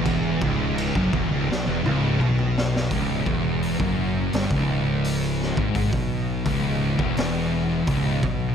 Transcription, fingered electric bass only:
X:1
M:4/4
L:1/16
Q:1/4=84
K:C#m
V:1 name="Fingered electric bass" clef=bass
E,,,2 C,,,3 F,,, E,,, C,,, B,,, E,,, C,,,2 B,,,4 | C,,,2 E,,,3 F,,,3 =G,,, C,,,6 ^G,,,- | G,,, B,,,3 C,,,3 E,,,4- E,,, C,,,2 B,,,2 |]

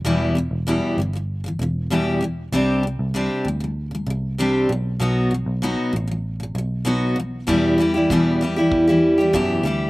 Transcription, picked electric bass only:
X:1
M:4/4
L:1/16
Q:1/4=97
K:Em
V:1 name="Picked electric bass" clef=bass
E,,,3 E,,,2 z G,,,4 E,,,6 | C,,3 C,,2 z D,,4 C,,4 B,,,2 | B,,,3 B,,,2 z A,,,4 B,,,6 | E,,4 E,,4 E,,4 F,,2 D,,2 |]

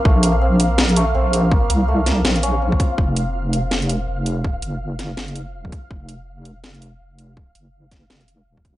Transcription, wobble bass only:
X:1
M:4/4
L:1/8
Q:"Swing 16ths" 1/4=164
K:Ebdor
V:1 name="Wobble bass" clef=bass
B,,,6 B,,,2- | B,,, C,,3 B,,,3 z | F,,,6 F,,,2- | F,,, G,,,3 G,,,3 z |
F,,,6 F,,,2- | F,,, G,,,3 F,,,2 E,,,2 |]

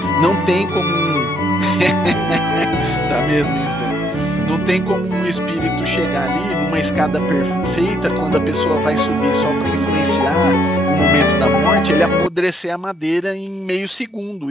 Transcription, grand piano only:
X:1
M:6/8
L:1/16
Q:3/8=89
K:D
V:1 name="Grand piano"
F,,2 F,2 F2 A2 d2 A2 | G,,2 D2 [Fd]2 A,,,2 C2 [EA]2 | B,,,2 B,2 [DF]2 A,,,2 C2 [EA]2 | D,,2 A,,2 F2 A2 d2 A2 |
[K:Bm] B,,, D F B d f b f B D F,, D | ^A,,, C F c F f B,,, F, F d F f | F,, A, F c A f c' f c A, C, A, | ^E,, C ^G c G ^g F,, C F c F f |
[K:Amix] E,, A, G c A g c' g c A, E, A, |]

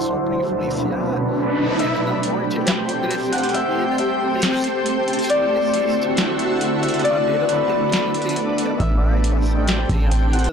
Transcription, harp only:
X:1
M:4/4
L:1/8
Q:1/4=137
K:Ador
V:1 name="Harp"
z8 | e6- e f | e2 e6 | d6- d e |
d2 B6 | e6- e f |]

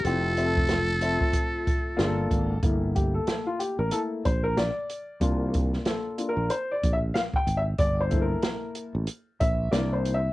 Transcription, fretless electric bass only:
X:1
M:4/4
L:1/16
Q:"Swing 16ths" 1/4=93
K:Gdor
V:1 name="Fretless electric bass" clef=bass
F,,,6- F,,, z4 z G,,,2 _A,,,2 | G,,,4 z3 A,,, z2 B,,,3 z3 | C,,4 z3 B,,, z2 B,,,2 z2 _A,,,2 | G,,,4 z3 A,,, z2 B,,,2 C,,4 |]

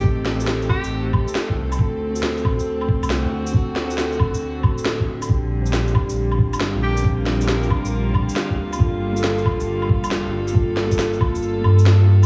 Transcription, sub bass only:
X:1
M:4/4
L:1/16
Q:"Swing 16ths" 1/4=137
K:Gm
V:1 name="Sub bass" clef=bass
A,,,6 E,,, A,,,4 z3 C,,2 | D,,6 A,,, D,,4 C,,2 D,,3- | D,,6 A,,, D,,3 D,,,6 | B,,,6 F,,, B,,,4 G,,,2 B,,,3- |
B,,,6 F,,, B,,,4 z3 D,,2 | G,,,6 D,, G,,,4 F,,,2 G,,,3- | G,,,6 D,, G,,,3 G,,6 |]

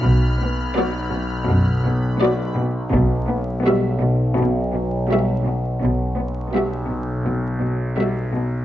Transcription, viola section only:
X:1
M:4/4
L:1/8
Q:1/4=83
K:Edor
V:1 name="Viola section"
z2 [F,F]2 z2 [F,F]2 | z2 [G,F]2 z2 [G,F]2 | z2 [G,F]2 z2 [G,F]2 |]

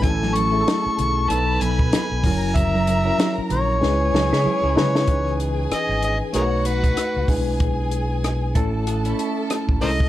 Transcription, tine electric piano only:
X:1
M:4/4
L:1/16
Q:"Swing 16ths" 1/4=95
K:C#m
V:1 name="Tine electric piano"
[A,CEA]2 z [A,CEGA]4- [A,CEGA] [F,B,DA]4- [F,B,DA] z [F,CE^A]2- | [F,CE^A]2 z [F,CEA]4- [F,CEA] [G,CEB]4- [G,CEB] z [G,CEB]2 | [E,CDB]6 z2 [A,DFB]4- [A,DFB] z [G,=DEB]2- | [G,=DEB]4 z2 [A,CEA]6 z2 [G,CEA]2 |]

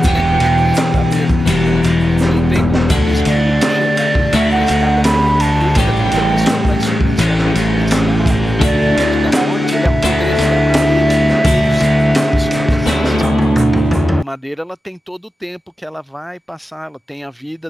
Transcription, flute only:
X:1
M:4/4
L:1/16
Q:1/4=84
K:D
V:1 name="Flute"
g6 z8 z2 | z2 d6 e f3 b2 a2 | g6 z8 z2 | d4 f2 e8- e2- |
e12 z4 |]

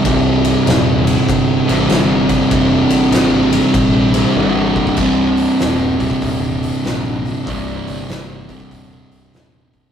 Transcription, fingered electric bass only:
X:1
M:4/4
L:1/8
Q:"Swing" 1/4=97
K:Cm
V:1 name="Fingered electric bass" clef=bass
C,,,2 E,,,2 G,,, A,,, G,,,2 | F,,, G,,, A,,,2 B,,,2 G,,,2 | C,,,2 E,,,2 E,,,2 B,,,2 | C,,, G,,, G,,,2 E,,, C,,, E,,,2 |]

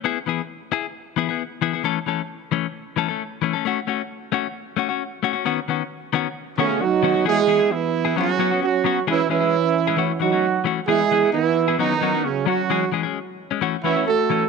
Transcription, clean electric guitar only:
X:1
M:4/4
L:1/16
Q:1/4=133
K:E
V:1 name="Clean electric guitar"
[B,EG] z [E,B,EG] z3 [EG] z3 [E,B,EG] [B,EG] z2 [E,B,EG] [B,EG] | [E,A,CA] z [E,A,CA] z3 [E,A,C] z3 [E,A,CA] [A,CA] z2 [E,A,C] [A,CA] | [A,CF] z [A,CF] z3 [A,CF] z3 [A,CF] [CF] z2 [A,CF] [CF] | [D,B,CF] z [D,B,CF] z3 [D,B,CF] z3 [D,B,CF] [B,CF] z2 [D,B,CF] [B,CF] |
[E,B,EG] z [E,B,EG] [B,EG] z3 [B,EG] [F,B,CF] z [F,B,CF] [B,CF] z2 [F,B,CF] z | [E,G,CG] z [E,G,CG] [G,CG] z3 [G,CG] [E,A,CF] z [E,F] [A,CF] z2 [E,A,CF] z | [E,B,EG] z [E,B,EG] [B,EG] z3 [B,EG] [F,B,CF] z [F,B,CF] [B,CF] z2 [F,CF] z | [E,G,CG] z [E,G,CG] [G,CG] z3 [G,C] [E,A,CF] z [E,A,CF] [A,CF] z2 [E,A,C] z |]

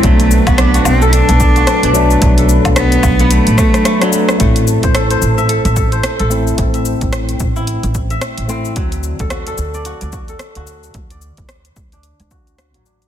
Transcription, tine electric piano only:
X:1
M:4/4
L:1/16
Q:"Swing 16ths" 1/4=110
K:Ador
V:1 name="Tine electric piano"
[F,A,D]12- [F,A,D]2 [F,A,D]2 | [F,A,D]12- [F,A,D] [F,A,D]3 | [A,CE]12- [A,CE]2 [A,CE]2 | [A,CE]12- [A,CE]2 [A,CE]2 |
z16 | z16 |]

